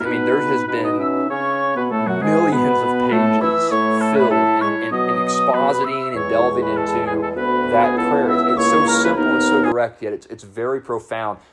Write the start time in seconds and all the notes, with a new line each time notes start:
0.04 B2 B3 D#4 B4 B5
0.36 B3 D#4
0.68 B2 D#4 B4 B5
0.84 D#5 D#6
0.99 C#4 D#4 E5 E6
1.30 C#3 C#4 C#5 C#6
1.76 B2 B3 B4 B5
1.91 A2 A3 A4 A5
2.06 F#2 F#3 F#4 F#5
2.22 G#2 G#3 G#4 G#5
2.52 B2 B3 B4 B5
3.11 A2 A3 A4 A5
3.41 E3 E4 E5 E6
3.71 A2 A3 E4 C#5 C#6
4.01 A4 A5
4.16 B4 B5
4.30 A3 E4 A4 A5
4.61 G#3 C#5 C#6
4.91 B2 F#3 B3 D#5 D#6
5.53 F#3 B3 B4 B5
5.84 E5 E6
6.15 E2 G#3 E4 C#5 C#6
6.62 B4 B5
6.77 A4 A5
7.06 G#4 G#5
7.22 A4 A5
7.36 D2 B3 F#4 B4 B5
7.83 G#4 G#5
7.97 C#2 E4 A4 A5
8.28 E5 E6
8.57 C#2 A#3 E4 C#5 C#6
8.87 A#4 A#5
9.03 B4 B5
9.17 D#2 B3 D#4 A#4 A#5
9.64 G#4 G#5